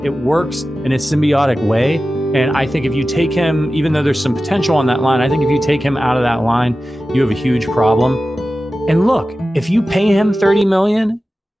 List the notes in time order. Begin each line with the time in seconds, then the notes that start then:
Already playing: D2 D3 B3 D4
0.03 G3
0.38 D3 B3
0.76 G3
1.11 G2
1.47 A4
1.57 F#4
1.80 D3 G4
2.15 B3
2.50 D2 G4
2.86 G3
3.19 D3
3.54 B3
3.88 G2 B3
4.24 A4
4.36 F#4
4.56 D3 G4
4.92 B3
5.25 D2
5.30 A4
5.62 G3
5.95 D3
6.30 B3
6.62 D2 F#4
6.99 A4
7.09 F#4
7.31 D3 F#4
7.67 A4
8.00 D2 B4
8.37 B4
8.72 A4
9.03 D2
9.39 E3
9.75 G3
9.87 G4
10.07 G3
10.45 A4